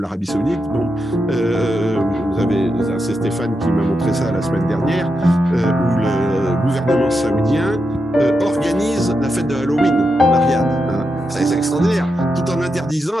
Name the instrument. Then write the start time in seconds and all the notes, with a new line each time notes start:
grand piano
0.28 D2
0.70 A2
1.12 F3
1.54 A2
1.95 D2
2.37 A#2
2.79 A#3
3.21 A#2
3.61 E2
4.01 C3
4.42 E3
4.82 C3
5.23 F2
5.64 C3
6.05 C4
6.47 C3
6.88 D2 F4 C5
7.32 A2
8.14 D3 A#4 D5
8.57 D2
8.97 A#2
9.78 D3 F5
10.20 E2 C5 G5
10.60 C3
11.40 D3
11.79 F2
12.19 C3